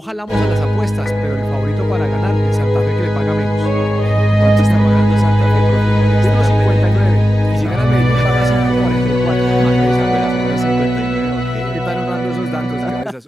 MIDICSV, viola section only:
0, 0, Header, 1, 2, 480
1, 0, Start_track
1, 0, Key_signature, 5, "minor"
1, 0, Tempo, 742574
1, 197, Time_signature, 5, 2, 24, 8
1, 3552, Tempo, 731707
1, 6912, Tempo, 759494
1, 8440, End_track
2, 0, Start_track
2, 0, Title_t, "Viola section"
2, 0, Program_c, 0, 48
2, 196, Note_on_c, 0, 71, 71
2, 894, Note_off_c, 0, 71, 0
2, 920, Note_on_c, 0, 68, 60
2, 1159, Note_on_c, 0, 70, 67
2, 1160, Note_off_c, 0, 68, 0
2, 1638, Note_on_c, 0, 71, 77
2, 1639, Note_off_c, 0, 70, 0
2, 2354, Note_on_c, 0, 73, 81
2, 2355, Note_off_c, 0, 71, 0
2, 2593, Note_off_c, 0, 73, 0
2, 2593, Note_on_c, 0, 75, 97
2, 3062, Note_off_c, 0, 75, 0
2, 3073, Note_on_c, 0, 71, 90
2, 4749, Note_off_c, 0, 71, 0
2, 4986, Note_on_c, 0, 74, 100
2, 5683, Note_off_c, 0, 74, 0
2, 5711, Note_on_c, 0, 71, 71
2, 5946, Note_on_c, 0, 73, 83
2, 5949, Note_off_c, 0, 71, 0
2, 6422, Note_on_c, 0, 74, 68
2, 6423, Note_off_c, 0, 73, 0
2, 6906, Note_on_c, 0, 76, 63
2, 6909, Note_off_c, 0, 74, 0
2, 7376, Note_off_c, 0, 76, 0
2, 7383, Note_on_c, 0, 76, 52
2, 7859, Note_off_c, 0, 76, 0
2, 7867, Note_on_c, 0, 74, 37
2, 8440, Note_off_c, 0, 74, 0
2, 8440, End_track
0, 0, End_of_file